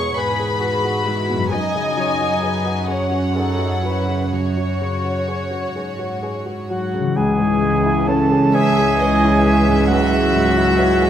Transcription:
Already playing: E2 B2 G#3 F#4 G#4 B4 C#5 C#6
0.16 G#2 G#4 B4 B5
0.40 G#4
0.60 F#4 G#4 B4
0.85 F#4
1.05 G#3 E4 F#4
1.29 B2
1.33 F#2
1.38 F#3
1.43 F#4
1.50 F#2 D#4 D#5 G#5
1.75 C#3
1.97 F#3 C#5
2.21 F#4
2.43 G#4 B4
2.65 F#4
2.88 C#4 G#4 C#5 F#5
3.11 F#4
3.36 D#4 G#4 A4
3.59 F#4
3.83 F#3 E4 B4
4.07 C#3
4.32 F#2 F#4 C#5
4.57 F#3
4.81 C#3
5.04 F#4
5.28 G#4
5.51 F#4
5.75 G#2 G#4
5.99 F#4
6.23 G#4
6.46 F#4
6.70 F#3 F#4 F#5
6.94 C#3
6.99 C#3
7.04 E3
7.08 E4
7.16 C#2 E3 G#3 C#4 G#4 G#5
7.39 G#2
7.62 G#3
7.85 E4
8.08 C#4 A4 C#5 A5
8.32 G#4
8.54 G#3 G#4 C#5 E5 G#5
8.78 G#4
8.99 C#5 D#5
9.24 E4
9.43 G#3 E5
9.68 G#2
9.88 C#2 F#3 F#4 F#5
10.13 G#3
10.35 G#2
10.57 E4
10.79 C#5
11.02 G#4

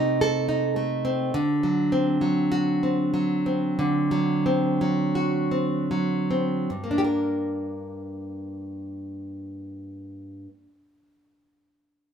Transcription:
Already playing: C3 A3 C4 D#4
0.21 A4
0.49 D#4
0.76 A3
1.05 C4
1.34 D3
1.63 F#3
1.92 C4
2.21 F#3
2.52 F#4
2.83 C4
3.14 F#3
3.46 C4
3.79 D3
4.11 F#3
4.46 C4
4.81 F#3
5.15 F#4
5.51 C4
5.91 F#3
6.31 C4
6.70 G2
6.84 A#3
6.91 D4
6.98 G4
7.04 A#4

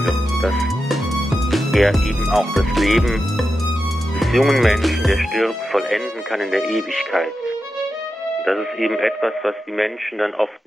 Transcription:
Already playing: D#3 A#3 B3 G#4 D#6
0.08 C#2, cross-stick
0.29 C#3 E3 G#3 C#6, closed hi-hat
0.49 B5
0.60 closed hi-hat
0.70 C#3, closed hi-hat
0.81 A#5
0.91 cross-stick, snare, closed hi-hat
1.01 C#2 C#6
1.11 C#6, closed hi-hat
1.32 C#2 D#6, kick
1.42 closed hi-hat
1.52 C#3 E6, snare, clap
1.74 G#2, kick, cross-stick, closed hi-hat
1.94 E1 D#3 G#3 E6, kick, closed hi-hat
2.15 E1 D#6
2.25 closed hi-hat
2.36 closed hi-hat
2.45 C#6
2.56 E1, kick, cross-stick, closed hi-hat
2.67 B5
2.76 G1, snare, clap, closed hi-hat
2.84 D#6, closed hi-hat
2.91 closed hi-hat
2.98 D#1, kick
3.08 E6, closed hi-hat
3.18 G#2 E6
3.28 closed hi-hat
3.39 D#2, cross-stick
3.60 D#3 G3 A#3 G4 D#6, closed hi-hat
3.80 C#6
3.91 closed hi-hat
4.01 closed hi-hat
4.11 B5
4.22 A#2, kick, cross-stick, snare, closed hi-hat
4.32 C#6
4.42 C#6, closed hi-hat
4.49 closed hi-hat
4.56 closed hi-hat
4.63 D#2 D#6, kick, closed hi-hat
4.70 closed hi-hat
4.77 closed hi-hat
4.83 G6, snare, clap
5.05 D#2, kick, cross-stick, open hi-hat
5.25 G#5
5.46 E5
5.77 D#5
5.97 C#5
6.18 D#5
6.39 E5
6.50 D#5
6.90 C#5
7.12 B4
7.42 A#4
7.63 C#5
7.74 C#5
7.94 D#5
8.15 E5
8.56 D#5

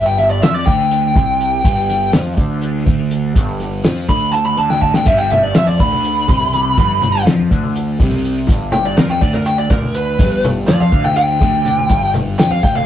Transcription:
Already playing: G1 G2
0.06 G5
0.18 E5, snare, closed hi-hat
0.30 D5
0.41 F2 F3 E5, snare, closed hi-hat
0.54 D5
0.66 D2 D3 G5, kick, closed hi-hat
0.91 closed hi-hat
1.16 C2 C3, kick, snare, closed hi-hat
1.40 closed hi-hat
1.64 G1 G2, kick, closed hi-hat
1.89 snare, closed hi-hat
2.13 F2 F3, snare, closed hi-hat
2.37 D2 D3, kick, closed hi-hat
2.62 closed hi-hat
2.86 D2 D3, kick, closed hi-hat
3.11 closed hi-hat
3.35 G1 G2, kick, closed hi-hat
3.60 snare, closed hi-hat
3.84 F2 F3, snare, closed hi-hat
4.09 D2 D3 B5, kick, closed hi-hat
4.33 A5, closed hi-hat
4.46 B5
4.57 D2 D3 A5, closed hi-hat
4.70 G5, snare
4.82 A5, kick
4.94 G5, snare
5.06 G1 G2 E5, kick, closed hi-hat, crash, high conga
5.19 G5, low conga
5.30 E5, closed hi-hat, low conga
5.43 D5
5.54 F2 F3 E5, snare, closed hi-hat
5.67 D5, high conga, low conga
5.79 D2 D3 B5, kick, closed hi-hat
5.92 low conga
6.04 closed hi-hat
6.28 C2 C3, kick, closed hi-hat, high conga
6.40 low conga
6.53 snare, closed hi-hat
6.77 G1 G2, kick, closed hi-hat, high conga
6.89 low conga
7.02 snare, closed hi-hat, low conga
7.25 F2 F3, snare, closed hi-hat
7.39 high conga, low conga
7.51 D2 D3, kick, closed hi-hat
7.63 low conga
7.75 closed hi-hat
8.00 C2 C3, kick, closed hi-hat, high conga
8.11 low conga
8.24 closed hi-hat
8.47 G1 G2, kick, closed hi-hat, high conga
8.60 low conga
8.72 G5, closed hi-hat, low conga
8.85 D5
8.97 F2 F3 A#4, snare, closed hi-hat
9.09 G5, high conga, low conga
9.21 D2 D3 D5, kick, closed hi-hat
9.33 A#4, low conga
9.45 G5, closed hi-hat
9.58 D5
9.70 D2 D3 A#4, kick, snare, closed hi-hat, high conga
9.82 low conga
9.94 B4, closed hi-hat
10.19 G1 G2, kick, closed hi-hat, high conga
10.44 closed hi-hat, low conga
10.57 low conga
10.67 F2 F3 D5, snare, closed hi-hat
10.80 F5, high conga
10.92 D2 D3, kick, closed hi-hat, low conga
11.05 G5, low conga
11.16 G5, closed hi-hat
11.41 D2 D3, kick, snare, closed hi-hat, high conga
11.53 high conga
11.65 snare, closed hi-hat, low conga
11.78 low conga
11.89 G1 G2, kick, closed hi-hat, high conga
12.14 closed hi-hat, low conga
12.39 F2 F3 G5, snare, closed hi-hat
12.50 F5, high conga, low conga
12.63 D2 D3 G5, kick, closed hi-hat
12.75 F5, low conga

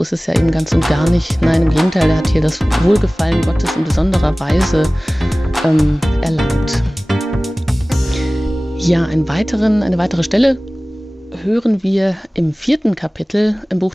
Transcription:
0.36 A#1 C4 F4 A#4 C5, kick, closed hi-hat
0.60 closed hi-hat
0.72 A#1 C4 F4 A#4 C5, kick
0.83 C2, clap, closed hi-hat
1.07 A#1, closed hi-hat
1.30 A#2, kick, closed hi-hat
1.42 A#2 C4 F4 A#4 D#5
1.54 kick, closed hi-hat
1.67 A#1
1.77 clap, closed hi-hat
2.01 G#1 C4 D#4 G#4 C5, closed hi-hat
2.25 G#1, kick, closed hi-hat
2.48 closed hi-hat
2.61 G#1 C4 D#4 G#4 C5, kick
2.72 A#1, clap, closed hi-hat
2.96 G#1, closed hi-hat
3.19 G#2, kick, closed hi-hat
3.32 G#2 C4 D#4 G#4 C5
3.43 kick, closed hi-hat
3.55 G#1
3.66 clap, closed hi-hat
3.90 E1, kick, closed hi-hat
4.13 F1 C4 F4 G#4 C5, kick, closed hi-hat
4.37 closed hi-hat
4.50 F1 C4 F4 G#4 C5, kick
4.61 G1, clap, closed hi-hat
4.84 F1, closed hi-hat
5.08 F2, kick, closed hi-hat
5.20 F2 C4 F4 G#4 C5
5.32 kick, closed hi-hat
5.44 F1
5.55 clap, closed hi-hat
5.79 F#1, closed hi-hat
6.02 G1 A#3 D4 G4 A#4, kick, closed hi-hat, high tom
6.26 closed hi-hat, high tom
6.39 G1 A#3 D4 G4 A#4, high tom
6.50 G1, closed hi-hat
6.62 mid tom
6.73 A#1, closed hi-hat, mid tom
6.86 mid tom
6.97 G2, closed hi-hat
7.09 G2 A#3 D4 G4 A#4
7.21 closed hi-hat
7.33 G1, mid tom
7.44 closed hi-hat
7.57 closed hi-hat, floor tom
7.68 B1, floor tom, open hi-hat
7.81 floor tom
7.90 C2 C4 D#4 G4 A#4, kick, crash

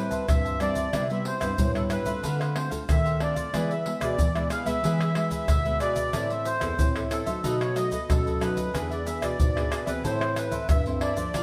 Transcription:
Already playing: A2 G3 C4 E4 B4
0.11 C5 E5 A5, pandeiro, shaker, surdo
0.28 G2 E3 G3 C4 E4 E5, pandeiro, tamborim, shaker, surdo
0.45 C5 E5 A5, pandeiro, shaker
0.60 G3 C4 E4 G4 C5 D5 E5 A5, pandeiro, tamborim, shaker
0.75 C5 E5 A5, pandeiro, shaker, surdo
0.93 C3 G3 B3 E4 B4 C5 E5, pandeiro, tamborim, shaker, surdo
1.10 G3 B3 E4 B4 C5 E5, pandeiro, shaker
1.25 C5, pandeiro
1.40 G2 G3 B3 E4 B4 C5 E5, pandeiro, tamborim, shaker, surdo
1.58 G2 A2 G3 B3 E4, muted cavaquinho stroke, pandeiro, shaker, surdo
1.75 A4 B4 C5 E5, pandeiro, tamborim, shaker
1.90 G3 B3 E4 B4 C5 E5, pandeiro, tamborim, shaker
2.06 A3 C4 F4 B4 C5 E5, pandeiro, shaker, surdo
2.23 D3 D4 A4 C5 F5, pandeiro, shaker, surdo
2.40 A4 B4 C5 F5, pandeiro, tamborim, shaker
2.55 A3 C4 F4 C5, muted cavaquinho stroke, pandeiro, tamborim
2.70 A3 C4 F4 A4 C5 F5, pandeiro, shaker, surdo
2.89 A2 D#3 A3 C4 F4 E5, pandeiro, tamborim, shaker, surdo
3.05 A4 C5 F5, pandeiro, shaker, surdo
3.20 A3 C4 D4 F4 A4 C5 D5 F5, pandeiro, tamborim
3.35 A4 C5 F5, pandeiro, shaker, surdo
3.53 E3 G#3 B3 E4 G#4 B4 E5, pandeiro, tamborim, shaker, surdo
3.70 G#4 B4 E5, pandeiro, shaker
3.85 G#3 B3 E4, pandeiro
4.00 B2 G#4 B4 D5 E5, pandeiro, tamborim, shaker, surdo
4.18 B2 E3, muted cavaquinho stroke, pandeiro, shaker, surdo
4.35 G#3 B3 E4 G#4 B4 E5, pandeiro, tamborim, shaker
4.50 E4 G#4 B4 E5 F5, pandeiro, tamborim, shaker
4.65 G#3 B3 E4 G#4 B4 E5, pandeiro, shaker, surdo
4.83 E3 G#3 B3 E4 G#4 B4 E5, pandeiro, shaker, surdo
5.00 G#4 B4 E5, pandeiro, tamborim, shaker
5.15 G#3 B3 E4, muted cavaquinho stroke, pandeiro, tamborim
5.30 G#4 B4 E5, pandeiro, shaker, surdo
5.48 B2 D3 E5, pandeiro, tamborim, shaker, surdo
5.65 G#3 B3 E4 G#4 B4 E5, pandeiro, shaker
5.80 B2 E4 G#4 B4 D5 E5, pandeiro, tamborim, shaker
5.95 G#4 B4 E5, pandeiro, shaker, surdo
6.13 A2 E3 C4 E4 A4 C5 E5, pandeiro, tamborim, shaker, surdo
6.30 E3 C4 E4 A4 C5 E5, pandeiro, shaker
6.45 C5, pandeiro, shaker
6.60 E2 E3 C4 E4 A4 C5 E5, pandeiro, tamborim, shaker, surdo
6.78 A2 E3 C4 E4, muted cavaquinho stroke, pandeiro, shaker, surdo
6.95 A4 C5 E5, pandeiro, tamborim, shaker
7.10 E3 C4 E4 A4 C5 E5, pandeiro, tamborim, shaker
7.26 F#3 A3 D#4 A4 C5 E5, pandeiro, shaker, surdo
7.44 B2 D#4 A4 B4 D#5, pandeiro, shaker, surdo
7.60 A4 B4 C#5 D#5, pandeiro, tamborim, shaker
7.76 F#3 A3 D#4 D#5, muted cavaquinho stroke, pandeiro, tamborim, shaker
7.91 A4 B4 D#5, pandeiro, shaker, surdo
8.09 F#2 B2 F#3 A3 D#4 A4, pandeiro, tamborim, shaker, surdo
8.25 A4 B4 D#5, pandeiro, shaker
8.40 F#3 A3 D#4 A4 B4 D#5, pandeiro, tamborim, shaker
8.55 A4 B4 D#5, pandeiro, shaker, surdo
8.73 E2 E3 B3 D4 G#4 B4 E5, pandeiro, tamborim, shaker, surdo
8.90 G#4 B4 D5 E5, pandeiro, shaker
9.05 B3 D4 G#4 E5, pandeiro, shaker
9.21 B2 G#4 B4 D5 E5, pandeiro, tamborim, shaker, surdo
9.38 G#2 B2, muted cavaquinho stroke, pandeiro, shaker, surdo
9.55 B3 D4 G#4 B4 E5, pandeiro, tamborim, shaker
9.70 D4 G#4 B4 E5, pandeiro, tamborim, shaker
9.86 E3 C4 E4 G#4 B4 E5, pandeiro, shaker, surdo
10.03 A2 E4 A4 C5 E5, pandeiro, shaker, surdo
10.21 A4 C5 E5, pandeiro, tamborim, shaker
10.36 B4, muted cavaquinho stroke, pandeiro, tamborim, shaker
10.51 E3 C4 E4 A4 C5 E5, pandeiro, shaker, surdo
10.69 G2 E3 E5, pandeiro, tamborim, shaker, surdo
10.86 E3 C4 E4 A4 C5 E5, pandeiro, shaker, surdo
11.01 E4 A4 C5 D5 E5, pandeiro, tamborim
11.16 F3 A#3 D4 A4 C5 E5, pandeiro, shaker, surdo
11.34 A#2 D4 A#4 D5 F5, pandeiro, tamborim, shaker, surdo

